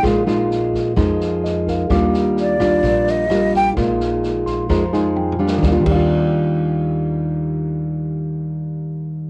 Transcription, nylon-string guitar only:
\new Staff \with { instrumentName = "Nylon-string guitar" } { \time 4/4 \key ees \major \tempo 4 = 129 << { <aes ees' f'>8 <aes ees' f'>4. <aes ees' f'>2 | <g d' f'>4. <g d' f'>4. <g d' f'>4 | <aes ees' f'>2 <aes ees' f'>8 <aes ees' f'>4 <g d' f'>8~ | <g d' f'>4 r2. |
r1 | } \\ { bes,2 f2 | ees2 bes,2 | bes,2 f2 | <ees g d' f'>8 <ees g d' f'>2.~ <ees g d' f'>8~ |
<ees g d' f'>1 | } >> }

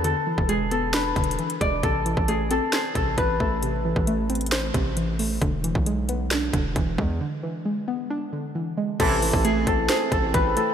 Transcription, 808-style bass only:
\new Staff \with { instrumentName = "808-style bass" } { \clef bass \time 4/4 \key a \minor \tempo 4 = 134 e,16 r8 e,,4.~ e,,16 e,,8 r8 e,,8 | a,,8. a,,4 r8. a,,8 a,,8 a,,8~ | a,,8. a,,4.~ a,,16 a,,4. | e,,8. b,,4.~ b,,16 e,,8 e,,8 e,8 |
r1 | a,,8. a,,8. a,,8 r8 a,,8 a,,8 r8 | }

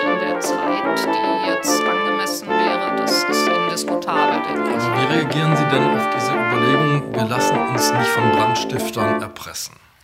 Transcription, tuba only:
\new Staff \with { instrumentName = "Tuba" } { \clef bass \time 2/4 \key d \minor \tempo 4 = 148 d,4 a,,8 r8 | a,,4 cis,8 r8 | d,4 r4 | d,4 a,,4 |
d,4 d,4 | g,,4 d,4 | g,,8 f,8 e,8 d,8 | d,4 a,,4 |
d,4 a,,4 | g,,4 d,4 | d,4 a,,4 | d,8 r4. | }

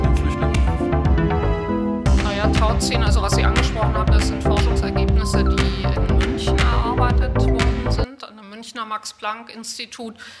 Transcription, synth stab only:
\new Staff \with { instrumentName = "Synth stab" } { \time 4/4 \key c \major \tempo 4 = 119 <a c' d' f'>4~ <a c' d' f'>16 r16 <a c' d' f'>8 <gis b e' gis'>4 r16 <gis b e' b'>8 r16 | <g c' e' g'>8 r16 <g c' e' g'>8 r16 <g c' e' g'>8. r16 <g c' e' g'>4~ <g c' e' g'>16 r16 | <g c' e' a'>8 r16 <g c' e' g'>8 r16 <g c' e' g'>8. r16 <g c' e' g'>4~ <g c' e' g'>16 r16 | <a c' e' g'>8 r16 <a c' e' g'>8 r16 <a c' e' g'>8. r16 <a c' e' g'>4~ <a c' e' g'>16 r16 | }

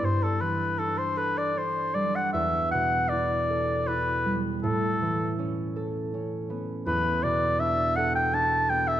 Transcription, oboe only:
\new Staff \with { instrumentName = "Oboe" } { \time 6/8 \key e \minor \tempo 4. = 53 c''16 a'16 b'8 a'16 c''16 b'16 d''16 c''8 d''16 fis''16 | e''8 fis''8 d''4 b'8. r16 | a'4 r2 | b'8 d''8 e''8 fis''16 g''16 a''8 g''16 e''16 | }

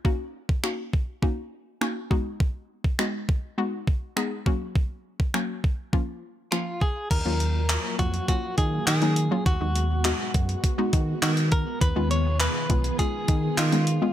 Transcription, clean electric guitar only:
\new Staff \with { instrumentName = "Clean electric guitar" } { \time 4/4 \key ges \major \tempo 4 = 102 r1 | r1 | r2. f'8 aes'8 | bes'4. ges'8 ges'8 aes'8 aes'4 |
ges'2. ges'8 bes'8 | ces''8 des''8 ces''4 aes'4 f'4 | }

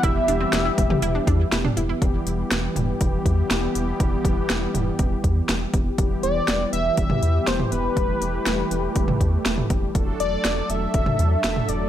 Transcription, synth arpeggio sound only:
\new Staff \with { instrumentName = "Synth arpeggio sound" } { \time 4/4 \key e \minor \tempo 4 = 121 e'8 d'16 c'16 d'16 e'8 g'16 e'16 d'16 d'8 e'16 d'16 e'16 e'16 | r1 | r1 | r1 |
r1 | r1 | }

